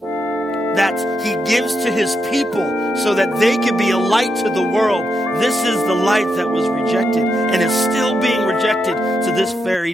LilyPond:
<<
  \new Staff \with { instrumentName = "Flute" } { \time 3/4 \key f \major \tempo 4 = 74 f''8 e''8 f''4 f''4 | g''2 g''4 | f''4. r8 f''4~ | f''4 d''8 e''8 f''8 r8 | }
  \new Staff \with { instrumentName = "Oboe" } { \time 3/4 \key f \major a'4 c''2 | bes'4 d''4 c''4 | c''8 d''8 d''4. r8 | c''8 a'8 a'4 c''8 r8 | }
  \new Staff \with { instrumentName = "Clarinet" } { \time 3/4 \key f \major d'4 c'8 c'4. | d'8 c'8 bes4 d'8 c'8 | c'4 d'8 c'8 c'8 bes8 | a4. r8 a8 r8 | }
  \new Staff \with { instrumentName = "French horn" } { \time 3/4 \key f \major a2 c'8 c'8 | bes2. | a4. r8 a4 | c'2 c'8 bes8 | }
  \new Staff \with { instrumentName = "Bassoon" } { \clef bass \time 3/4 \key f \major f,2.~ | f,2. | f,2.~ | f,2~ f,8 r8 | }
>>